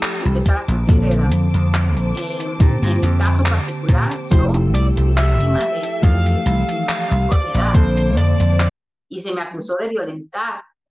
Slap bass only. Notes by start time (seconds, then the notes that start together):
0.25 C2
0.68 A#1
0.89 A#1
1.31 F2
1.54 F2
1.97 A#1
2.60 A#2
2.82 G2
3.03 F2
3.89 A#2
4.32 F1
4.74 C2
4.97 C2
5.40 F1
6.03 F2
6.46 C2
7.11 C2
7.54 A#1
7.75 A#1
8.18 F2
8.40 F2